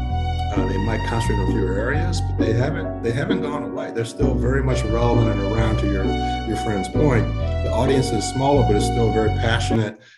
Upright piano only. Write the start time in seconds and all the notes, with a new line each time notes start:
Already playing: B3 D4 F#4 B4 C#5
0.56 A#3 C#4 F#4 A#4
1.47 A#3 C#4 F#4 G4
1.55 A#4
1.93 F#5
2.16 G5
2.39 A#3 C#4 F#4 C#5 F#5
2.62 F#5
2.84 E5
3.29 A#3 C#4 F#4 A#4 F#5
3.53 D5
3.76 E5
4.21 B2 B3 D4 F#4 A4
5.12 B3 D4 F#4 B4
6.04 B3 D4 F#4 A4
6.94 B3 D4 F#4 B4
7.86 A#3 C#4 F#4 A4
7.93 A#4
8.78 A#3 C#4 F#4 A#4
9.70 A#3 C#4 F#4 C#5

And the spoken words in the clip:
uh, they might concentrate on fewer areas, but they haven't they haven't gone away. They're still very much relevant and around. To your your friend's point, the audience is smaller, but it's still very passionate